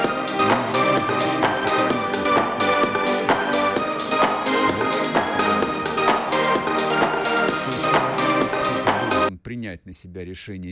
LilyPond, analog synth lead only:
\new Staff \with { instrumentName = "Analog synth lead" } { \time 4/4 \key c \minor \tempo 4 = 129 ees'''16 r8 ees'''8 r16 d'''8. ees'''16 r8 g'''8 ees'''16 r16 | d'''16 r8 d'''8 r16 d'''8. d'''16 r8 g'''8 d'''16 r16 | ees'''16 r8 ees'''8 r16 c'''8. ees'''16 r8 aes'''8 ees'''16 r16 | ees'''16 r8 ees'''8 r16 c'''8. ees'''16 r16 f'''8. f'''8 |
ees'''16 r8 ees'''8 r16 d'''8. ees'''16 r8 g'''8 ees'''16 r16 | }